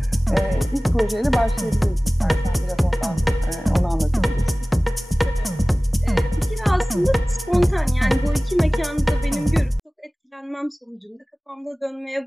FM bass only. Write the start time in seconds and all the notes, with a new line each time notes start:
0.12 E1
0.51 E1
0.85 E2
1.24 D1
1.72 E1
2.06 E1
2.45 E1
2.79 E2
3.17 D1
3.66 E1
4.00 E1
4.38 E1
4.72 E2
5.11 D1
5.59 E1
5.93 E1
6.32 E1
6.66 E2
7.04 D1
7.53 E1
7.87 E1
8.25 E1
8.59 E2
8.98 D1
9.46 E1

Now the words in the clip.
E, ilk projeyle başlayabiliriz istersen. Biraz ondan e, onu anlatabilirsin. Tabii. E, fikir aslında spontan yani bu iki mekanda benim görüp çok etkilenmem sonucunda kafamda dönmeye